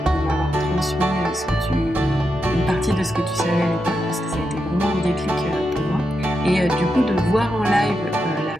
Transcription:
<<
  \new Staff \with { instrumentName = "Mandolin" } { \time 3/4 \key d \major \tempo 4 = 126 r4 <a fis' d'' a''>8 r8 <a fis' d'' a''>8 r8 | r4 <a fis' d'' a''>8 r8 <a fis' d'' a''>8 r8 | r4 <a e' cis'' a''>8 r8 <a e' cis'' a''>8 r8 | r4 <a fis' d'' a''>8 r8 <a fis' d'' a''>8 r8 |
r4 <a fis' d'' a''>8 r8 <a fis' d'' a''>8 r8 | r4 <a fis' d'' a''>8 r8 <a fis' d'' a''>8 r8 | }
  \new Staff \with { instrumentName = "Five-string banjo" } { \time 3/4 \key d \major << { fis'8 a'4 fis'8 fis'8 a'8 | d''2~ d''8 r8 | r8 cis''8 b'4 a'4~ | a'4. r4. |
r4. a'8 b'4 | a'4 fis'4 r4 | } \\ { d'8 r8 d'4. r8 | r8 d'8 d'8 d'8 a8 d'8 | a4. cis'4 cis'8 | a8 d'8 d'8 d8 a8 d'8 |
a8 d'8 d'4. a8~ | a8 d'4 d'8 d'8 a8 | } >> }
  \new Staff \with { instrumentName = "Steel-string acoustic guitar" } { \time 3/4 \key d \major << { r4 <d a d' fis'>4 <d a d' fis'>4 | r4 <a d' fis'>4 <d a d' fis'>8 <d' fis'>8 | r4 <e a cis' e'>4 <e a cis' e'>4 | r4 <d a d' fis'>4 <d a d' fis'>8 <d' fis'>8 |
r4 <d a d' fis'>4 <d a d' fis'>8 <d' fis'>8 | r4 <d a d' fis'>8 <d' fis'>8 <d a d' fis'>8 <d' fis'>8 | } \\ { d2 r4 | a,2 r4 | a,2 r4 | d2 r4 |
d2 r4 | a,2 r4 | } >> }
  \new Staff \with { instrumentName = "Upright bass" } { \clef bass \time 3/4 \key d \major d,2. | a,,4 cis,4 b,,4 | a,,2. | d,2. |
d,2. | a,,2. | }
>>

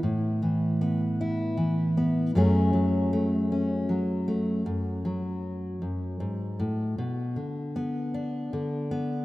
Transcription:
\new Staff \with { instrumentName = "Steel-string acoustic guitar" } { \clef bass \time 6/8 \key fis \minor \tempo 4. = 52 << { e'4 b8 e'4 b8 | <fis a cis' gis'>4 a8 cis'4 a8 | r2. | r4 b8 d'4 b8 | } \\ { a,8 e4. e4 | fis,8 fis4. fis4 | fis,8 fis4 fis,8 gis,8 a,8 | b,8 d4. d4 | } >> }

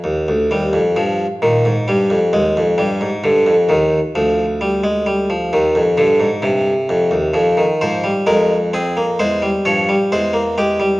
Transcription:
<<
  \new Staff \with { instrumentName = "Harpsichord" } { \time 4/4 \key f \minor \tempo 4 = 66 r1 | r1 | r8 c''8 bes'8 aes'8 c''8 des''8 c''8 g'8 | }
  \new Staff \with { instrumentName = "Harpsichord" } { \clef bass \time 4/4 \key f \minor << { r8 g8 f8 ees8 g8 aes8 g8 d8 | ees8 f8 g16 aes16 g16 f16 ees8 d8 c4 | f16 ees16 f16 g16 aes8 c'16 bes16 aes16 g16 f16 g16 aes16 bes16 aes16 g16 | } \\ { ees,16 d,16 ees,16 f,16 g,8 bes,16 aes,16 g,16 f,16 ees,16 f,16 g,16 aes,16 g,16 f,16 | ees,8 d,4. ees,16 f,16 g,16 aes,16 g,8 f,16 ees,16 | f,8 aes,8 f,4 e,8 g,8 e,4 | } >> }
>>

